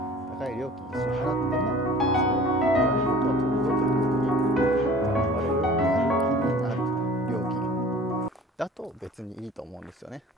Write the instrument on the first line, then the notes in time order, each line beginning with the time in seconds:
grand piano
Already playing: F#2 A#3 C#4 F#4 F#5 G#5
0.93 B1 B4
1.08 B3
1.24 D#4 F#4
1.40 F#2
1.52 D#5
1.70 B3
1.85 D#4 F#4
2.00 F#2 G#5
2.14 B3 F#5
2.31 F#2
2.45 D#4 F#4
2.61 B3 E5
2.75 C2 D#5
2.92 G#3
3.06 D#4 F#4
3.22 C3
3.51 G#3
3.69 D#4 F#4
3.82 C3
3.96 G#3
4.12 C3
4.28 D#4 F#4
4.43 G#3
4.56 C#2 B4
4.71 G#3
4.85 C#4 E4
5.01 G#2
5.15 E2 C#5
5.33 G#3
5.49 C#4 G#4
5.63 E3 F#5
5.79 F#2 E5
5.95 A#3
6.10 C#4 G#4 C#5
6.28 C#3
6.42 B2 B4
6.61 B3
6.77 D#4 F#4
6.95 F#3
7.28 B3
7.44 D#4 F#4
7.62 F#3
7.77 B3
7.93 F#3
8.10 D#4 F#4